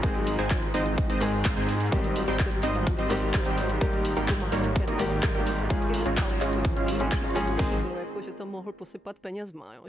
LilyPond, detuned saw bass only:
\new Staff \with { instrumentName = "Detuned saw bass" } { \clef bass \time 4/4 \key aes \major \tempo 4 = 127 aes,,8. aes,,8. aes,,8. aes,,8. aes,,16 aes,8. | aes,,8. aes,,8. aes,,8. aes,,8. aes,,16 aes,,8. | aes,,8. aes,,8. aes,,8. aes,,8. aes,,16 aes,,8. | aes,,8. aes,,8. aes,,8. aes,,8. aes,,16 aes,,8. |
aes,,8 r2. r8 | }